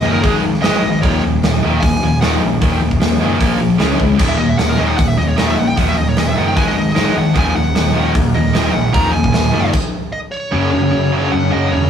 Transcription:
Already playing: D#5
0.03 F#1 D#2 A#2 D#3
0.12 A#4
0.22 G#1 G#2 D#3 G#3 G#4, kick, open hi-hat
0.43 G#1 G#2 D#3
0.54 snare
0.62 G#1 G#2 D#3 G#3 D#5, snare, open hi-hat
0.83 G#1 G#2 D#3
1.02 D#1 D#2 A#2 D#3 C#5, kick, open hi-hat
1.23 D#1 D#2 A#2
1.42 D#1 D#2 A#2, snare, open hi-hat
1.63 D#1 D#2 A#2 D#3
1.81 D#1 D#2 A#2 G#5, kick, open hi-hat
2.01 D#1 D#2 A#2
2.21 D#1 D#2 A#2 D#3 F#5, snare, open hi-hat
2.41 A#1 D#2 A#2
2.61 D#1 D#2 A#2 D#3, kick, open hi-hat
2.80 D#1 D#2 A#2
2.91 kick
3.00 D#1 D#2 A#2, snare, open hi-hat
3.20 F#1 D#2 A#2 D#3
3.40 A#1 A#2 F3 A#3, kick, open hi-hat
3.60 A#1 A#2 F3
3.79 C#2 C#3 G#3 C#4, snare, open hi-hat
3.99 C#2 C#3 G#3, kick
4.19 D#1 D#2 A#2 D#3 F#3 A#3 F#4 A#4, kick, crash
4.28 E5
4.37 D#1 D#2 A#2 D#5
4.49 E5
4.58 D#1 D#2 A#2 F#5, snare, open hi-hat
4.69 A#4
4.77 D#1 D#2 A#2 D#3 D#5
4.87 F#5
4.98 D#1 D#2 A#2 F#5, kick, open hi-hat
5.08 E5
5.18 D#1 D#2 A#2 D#5
5.28 C#5
5.38 D#1 D#2 A#2 D#3 D#5, snare, open hi-hat
5.47 E5
5.59 A#1 D#2 A#2 F#5
5.68 G5
5.77 D#1 D#2 A#2 D#3 F#5, kick, open hi-hat
5.89 E5
5.97 D#1 D#2 A#2 D#5
6.09 C#5
6.17 D#1 D#2 A#2 D#5, snare, open hi-hat
6.28 E5
6.36 F#1 D#2 A#2 D#3 F#5
6.48 G5
6.55 G#1 G#2 D#3 G#3 D#4 D#5 G#5, kick, open hi-hat
6.68 D#5
6.76 G#1 G#2 D#3 D#5
6.87 snare
6.93 G#1 G#2 D#3 G#3 D#4, snare, open hi-hat
7.16 G#1 G#2 D#3 F#5
7.35 D#1 D#2 A#2 D#3 F#3 A#3 F#4 A#4 G#5, kick, open hi-hat
7.55 D#1 D#2 A#2 F#5
7.75 D#1 D#2 A#2, snare, open hi-hat
7.94 D#1 D#2 A#2 D#3
8.15 D#1 D#2 A#2, kick, open hi-hat
8.35 D#1 D#2 A#2 D#5
8.46 snare
8.54 D#1 D#2 A#2 D#3, snare, open hi-hat
8.73 A#1 D#2 A#2 F#5
8.93 D#1 D#2 A#2 D#3 A#5, kick, open hi-hat
9.13 D#1 D#2 A#2 G#5
9.24 kick
9.33 D#1 D#2 A#2, snare, open hi-hat
9.52 F#1 D#2 A#2 D#3
9.73 kick, crash
10.12 D#5
10.32 C#5
10.50 F#1 F#2 C#3 F#3 A#3 F#4 A#4
10.59 F#2 C#3
10.66 F#2 C#3
10.71 F#1 F#2 C#3 C#5
10.81 F#2 C#3
10.89 F#2 C#3
10.94 F#1 F#2 C#3
11.04 F#2 C#3
11.12 F#2 C#3 F#3
11.20 F#2 C#3
11.27 F#2 C#3
11.32 F#1 F#2 C#3 F#5
11.43 F#2 C#3
11.50 F#1 F#2 C#3 F#3 D#5
11.57 F#2 C#3
11.64 F#2 C#3
11.72 E1 F#2 C#3 C#5
11.79 F#2 C#3

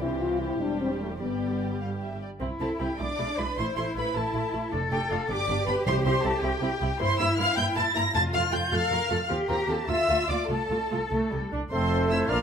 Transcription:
0.01 C2 C3 E3 E4 G4 C5
0.21 F4
0.40 E4
0.60 E1 E2 G3 D4 C5
0.81 C4
1.01 A3
1.20 G1 G2 G3 B3 G4 D5
1.80 F5
2.01 E5
2.21 D5
2.41 C2 C4 E4
2.60 C2 C4 E4 A4 A5
2.79 C2 C4 E4 G4 G5
2.99 B1 G#3 D4 E4 D5 D6
3.19 B1 G#3 E4
3.38 B1 G#3 E4 B4 B5
3.57 A1 A3 E4 C5 C6
3.77 A1 A3 E4 C5 C6
3.96 A1 A3 E4 B4 B5
4.15 A1 A3 E4 A4 A5
4.35 A1 A3 E4
4.54 A1 A3 E4
4.72 F1 F2 A3 D4 A4
4.92 F1 A3 D4 G4 G5
5.11 F1 A3 D4 F4 F5
5.29 G1 B3 D4 G4 D5 D6
5.48 G1 B3 D4
5.67 G1 B3 D4 B4 B5
5.86 C2 C3 C4 E4 C5 C6
6.05 C2 C4 E4 C5 C6
6.24 C2 C4 E4 A4 A5
6.43 C2 C4 E4 G4 G5
6.62 C2 C4 E4
6.81 C2 C4 E4
7.00 G2 A#3 E4 C5 C6
7.19 G2 A#3 E4 E5 E6
7.38 G2 A#3 E4 F5 F6
7.57 G2 A#3 E4 G5 G6
7.76 G2 A#3 E4 A5 A6
7.95 G2 A#3 E4 A#5 A#6
8.14 F2 A3 F4 A5 A6
8.33 F2 A3 F4 F5 F6
8.52 F2 A3 F4 G5 G6
8.71 F2 A3 F4 A4 F5 F6
8.90 F2 A3 F4 A#4
9.10 F2 A3 F4 A4
9.29 D#2 C4 F4 G4
9.49 D#2 C4 F4 A#4 A#5
9.68 D#2 C4 F4 A4 A5
9.88 D2 A#3 F4 E5 E6
10.08 D2 A#3 F4
10.29 D2 A#3 F4 D5 D6
10.49 C2 A3 F4 A4 A5
10.70 C2 A3 F4
10.91 C2 A3 F4
11.11 C2 A3
11.32 C2 G3
11.52 C2 D4
11.71 F1 F2 F3 A3 C4 A4 C5 C6
12.10 E4 E5 E6
12.29 A#1 A#2 A#3 D4 F4 A#4 D5 F5 F6

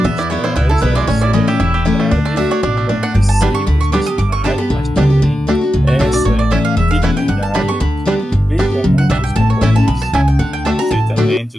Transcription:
0.04 E2 B3 E5
0.18 E4 D5
0.30 E3 G#3 B3 E4 C#5
0.44 B3 E4 C5
0.56 C#2 B2 E4 B4
0.69 E4 A4
0.81 B1 E3 G#3 B3 E4 B4
0.95 G#3 B3 E4 D5
1.07 A1 A2 C#4 C#5
1.21 E4 D5
1.33 E3 A3 C#4 E4 D#5
1.47 C#4 E4 G4 E5
1.60 E1 E2 E4
1.74 G4
1.85 E3 A3 C#4 E4
2.00 A3
2.11 D2 D3 D4
2.25 A3 D5
2.36 D3 A3 D4 F#4 E5
2.51 D4 C#5
2.63 A1 B2 D4 D5
2.77 A3
2.89 A2 D4
3.03 D4 F#5
3.15 G1 G2 G5
3.29 A5
3.41 D3 G3 B3 D4 G4 B5
3.55 C#6
3.67 D2 D3 B5
3.81 C#6
3.92 D3 G3 B3 D4 G4 D6
4.06 B3 G4 D#6
4.18 G1 G2 D6
4.32 C#6
4.44 D3 G3 B3 D4 G4 A5
4.58 B3 G4 B5
4.70 B1 D3
4.96 C#2 D3 G3 B3 D4 G4
5.10 B3 G4
5.22 D2 D3
5.47 D3 A3 D4 F#4
5.61 D4 F#4
5.73 C#2 A2
5.87 F#4
5.99 B1 D3 A3 D4 F#4 A4
6.13 D4 F#4 D5
6.25 A1 A2 C#5
6.39 D5
6.51 E3 A3 C#4 E4 E5
6.65 F5
6.77 E1 E2 E5
6.91 F5
7.02 E3 A3 C#4 E4 F#5
7.16 C#4 E4 G5
7.28 G1 G2 F#5
7.43 A5
7.54 D3 G3 B3 D4 G4 B5
7.68 B3 G4 C#6
7.80 D2 D3 B5
8.05 D3 G3 B3 D4 G4
8.19 B3 G4
8.32 G1 G2
8.58 D3 G3 B3 D4 G4
8.71 B3 G4
8.84 C#2 F#2
8.98 F#5
9.10 B1 G2 G3 B3 D4 E5
9.24 G5
9.36 A1 A2 A5
9.50 C#5
9.61 A1 E3 A3 C#4 E4 E5
9.75 C#4 E4 A5
9.88 B1 B2 B5
10.02 A5
10.13 C#2 C#3 A3 C#4 E4 G#5
10.28 G5
10.39 D2 D3 F#5
10.53 G5
10.65 D3 A3 D4 F#4 A5
10.79 D4 F#4 A#5
10.91 A1 A2 A5
11.16 D3 A3 D4 F#4
11.30 D4 F#4

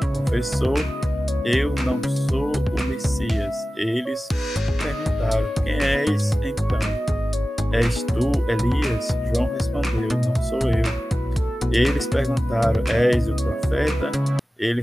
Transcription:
Already playing: C#3 G#3 B3 C#4 E4 B4
0.02 C#3 C#5, kick, closed hi-hat
0.15 closed hi-hat
0.27 G#3 B3 C#4 E4 B4, kick, closed hi-hat
0.52 C#2, closed hi-hat
0.65 G#3 B3 C#4 E4 F#4, kick
0.77 D#5, snare, clap, closed hi-hat
1.02 C#2 G#3 B3 C#4 E4 B4, kick, closed hi-hat
1.28 C#5, closed hi-hat
1.53 C#2 G#3 B3 C#4 E4 B4, kick, closed hi-hat
1.66 B4
1.78 snare, clap, closed hi-hat
1.91 G#3 B3 C#4 E4 B4
2.03 C#3 C#5, closed hi-hat
2.16 closed hi-hat
2.28 G#3 B3 C#4 E4 B4, kick, closed hi-hat
2.54 C#2, closed hi-hat
2.66 G#3 B3 C#4 E4 B4, kick
2.79 snare, clap, closed hi-hat
3.04 C#2 G#3 B3 C#4 E4 B4, kick, closed hi-hat
3.30 E5, kick, snare
4.05 C#5
4.30 B3 D#4 G#4 B4, kick, closed hi-hat, crash
4.56 G#1 C#5, closed hi-hat
4.68 B3 D#4 G#4, kick
4.80 D#5, snare, clap, closed hi-hat
5.06 G#1 B3 D#4 G#4, kick, closed hi-hat
5.31 C#5, closed hi-hat
5.56 G#1 B3 D#4 G#4, kick, closed hi-hat
5.69 B4
5.81 snare, clap, closed hi-hat
5.94 B3 D#4 B4
6.07 G#2 C#5, closed hi-hat
6.20 closed hi-hat
6.32 B3 D#4 G#4 B4, kick, closed hi-hat
6.57 G#1 C#5, closed hi-hat
6.70 B3 D#4 F#4, kick
6.82 D#5, snare, clap, closed hi-hat
7.07 G#1 B3 D#4 G#4, kick, closed hi-hat
7.33 C#5, closed hi-hat
7.58 G#1 B3 D#4 G#4, closed hi-hat
7.71 B4
7.83 snare, clap, closed hi-hat
7.96 B3 D#4 G#4
8.08 B1 A3 B3 E4 F#4 B4 C#5, kick, closed hi-hat
8.21 closed hi-hat
8.34 B4, kick, closed hi-hat
8.59 B1, closed hi-hat
8.71 A3 B3 E4 F#4 A4, kick
8.84 D#5, snare, clap, closed hi-hat
9.09 B1 A3 B3 E4 F#4 B4, kick, closed hi-hat
9.35 C#5, closed hi-hat
9.60 B1 A3 B3 E4 F#4 B4, kick, closed hi-hat
9.73 B4
9.85 snare, clap, closed hi-hat
9.97 A3 B3 E4 F#4 B4
10.10 B2 D#5, closed hi-hat
10.23 closed hi-hat
10.35 A3 B3 E4 F#4 B4 E5, kick, closed hi-hat
10.61 B1, closed hi-hat
10.73 A3 B3 E4 F#4 B4, kick
10.85 C#5, snare, clap, closed hi-hat
11.11 B1 A3 B3 E4 F#4 B4, kick, closed hi-hat
11.36 A4, kick, closed hi-hat
11.61 B1 A3 B3 E4 F#4 B4, closed hi-hat
11.74 B4, closed hi-hat
11.86 snare, clap, closed hi-hat
11.99 A3 B3 E4 F#4 B4
12.12 B2 C#5, kick, closed hi-hat
12.25 closed hi-hat
12.37 C#3 G#3 B3 C#4 E4 B4, kick, closed hi-hat
12.62 C#2, closed hi-hat
12.75 G#3 B3 C#4 E4 F#4, kick
12.87 D#5, snare, clap, closed hi-hat
13.12 C#2 G#3 B3 C#4 E4 B4, kick, closed hi-hat
13.31 D#5
13.38 C#5, closed hi-hat
13.63 C#2 G#3 B3 C#4 E4 F#4, kick, closed hi-hat
13.76 B4
13.88 snare, clap, closed hi-hat
14.01 G#3 B3 C#4 E4 B4
14.13 C#3 C#5, closed hi-hat
14.26 closed hi-hat

